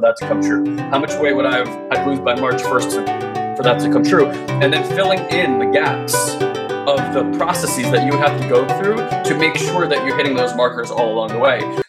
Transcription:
0.21 G2 D3 B3
0.65 B2
0.78 E3 C4
0.94 G3 E4
1.08 G2 F#3 D4
1.52 G3 A3 F#4
1.65 G3 E4
1.95 F#2 A3 F#4
2.37 C4 A4
2.51 G2 B3 G4
2.64 D4 B4
2.79 C4 A4
2.92 B3 G4
3.06 A2 A3 F#4
3.20 B3 G4
3.35 A3 F#4
3.64 G2 D3 B3
4.06 B2
4.19 F#3 D4
4.34 A3 F#4
4.48 C3 G3 E4
4.62 B3 G4
4.75 A3 F#4
4.90 E3 B3 G4
5.04 A3 F#4
5.17 C4 A4
5.31 G2 B3 G4
5.85 B2 C4 A4
6.13 D4 B4
6.27 C4 A4
6.40 A2 B3 G4
6.55 C4 A4
6.69 B3 G4
6.97 G2 E3 B3
7.39 E2
7.53 E3 C4
7.68 G3 E4
7.83 C3 F#3 D4
7.96 A3 F#4
8.11 G3 E4
8.27 C3 A3 F#4
8.42 G3 E4
8.55 B3 G4
8.69 D#3 B3 F#4
8.84 G3 E4
8.97 B3 G4
9.11 F#3 A3 F#4
9.25 B3 G4
9.39 D#4 B4
9.54 D#3 A4
9.60 G4
9.67 C4 A4
9.95 F#3 E4 C5
10.10 D#4 B4
10.25 G3 E4
10.38 E3 B3
10.84 E4
10.97 E3 C4
11.29 B2 F#3 D#4
11.60 G3 E4
11.77 D#3 B3 G4

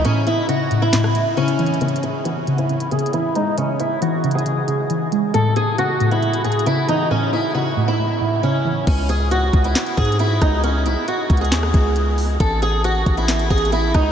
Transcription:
Already playing: C#3 E3
0.05 A2 C#4, closed hi-hat
0.27 E4, closed hi-hat
0.49 C#3 F#4, closed hi-hat
0.71 A2, closed hi-hat
0.82 E4
0.93 A2, snare, clap, closed hi-hat
1.04 cross-stick
1.15 A2, closed hi-hat
1.37 C#3 C#4, closed hi-hat
1.48 closed hi-hat
1.59 E3, closed hi-hat, open hi-hat
1.66 closed hi-hat
1.74 closed hi-hat
1.81 C#3 C#4, closed hi-hat
1.88 closed hi-hat
1.96 closed hi-hat
2.03 G#4, closed hi-hat
2.25 E3 F#4, closed hi-hat
2.47 C#3, closed hi-hat
2.58 E4, closed hi-hat
2.69 C#3, closed hi-hat
2.80 closed hi-hat
2.91 C#3 G#4, closed hi-hat
2.99 closed hi-hat
3.06 closed hi-hat
3.13 E3 E4, closed hi-hat
3.35 G#3 D#4, closed hi-hat
3.58 C#3 C#4, closed hi-hat
3.80 E4, closed hi-hat
4.02 E3 F#4, closed hi-hat
4.24 C#3, closed hi-hat
4.31 G#4, closed hi-hat
4.39 closed hi-hat
4.46 C#3, closed hi-hat
4.68 C#3, closed hi-hat
4.90 E3, closed hi-hat
5.12 G#3, closed hi-hat
5.34 A2 A4, closed hi-hat
5.56 G#4, closed hi-hat
5.78 C#3 F#4, closed hi-hat
6.00 A2, closed hi-hat
6.11 E4, closed hi-hat
6.22 A2, closed hi-hat
6.33 closed hi-hat
6.44 A2 G#4, closed hi-hat
6.52 closed hi-hat
6.59 closed hi-hat
6.66 C#3 E4, closed hi-hat
6.89 E3 D#4, closed hi-hat
7.11 A2 C#4
7.33 E4
7.54 C#3 F#4
7.77 A2
7.88 E4
7.99 A2
8.21 A2
8.43 C#3 C#4
8.65 E3
8.87 C#2 C#4, kick, closed hi-hat, crash
9.09 G#4, closed hi-hat
9.31 F#4, closed hi-hat
9.53 C#2, kick, closed hi-hat
9.64 E4, closed hi-hat
9.75 snare, clap, closed hi-hat
9.86 closed hi-hat
9.97 G#2 G#4, kick, closed hi-hat
10.05 closed hi-hat
10.12 closed hi-hat
10.19 E4, closed hi-hat
10.41 C#2 D#4, kick, cross-stick, closed hi-hat
10.64 C#4, closed hi-hat
10.86 C2 E4, closed hi-hat
11.08 F#4, closed hi-hat
11.30 C#2, kick, closed hi-hat
11.37 G#4, closed hi-hat
11.45 closed hi-hat
11.52 D#2, snare, clap, closed hi-hat
11.63 cross-stick
11.74 C#2, kick, closed hi-hat
11.96 closed hi-hat
12.18 open hi-hat
12.40 A1 A4, kick, closed hi-hat
12.62 G#4, closed hi-hat
12.84 F#4, closed hi-hat
13.06 A1, kick, closed hi-hat
13.17 E4, closed hi-hat
13.28 snare, clap, closed hi-hat
13.39 closed hi-hat
13.50 A1 G#4, kick, closed hi-hat
13.58 closed hi-hat
13.65 closed hi-hat
13.72 E4, closed hi-hat
13.94 C#2 D#4, kick, cross-stick, closed hi-hat

